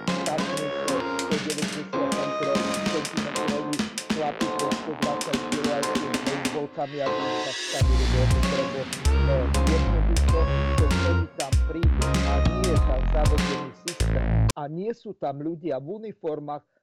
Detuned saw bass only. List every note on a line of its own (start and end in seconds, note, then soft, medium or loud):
0.00 0.24 G#1 medium
0.27 0.55 C#2 loud
0.57 0.85 C#2 medium
0.88 1.30 F2 loud
1.93 2.53 C#2 medium
2.55 2.84 A#1 medium
2.86 3.46 F1 loud
4.10 4.56 A1 loud
4.60 4.88 A1 medium
4.90 5.18 D#1 loud
5.21 5.49 A1 loud
5.52 5.80 A1 loud
5.83 6.24 C2 loud
6.26 6.55 F2 loud
7.81 8.41 A#1 loud
9.05 9.52 C#2 loud
9.55 9.83 C#2 loud
9.85 10.13 G#1 medium
10.16 10.44 C#2 loud
10.47 10.75 C#2 loud
11.83 12.43 C#2 loud
12.76 13.36 F1 loud
14.00 14.46 A1 loud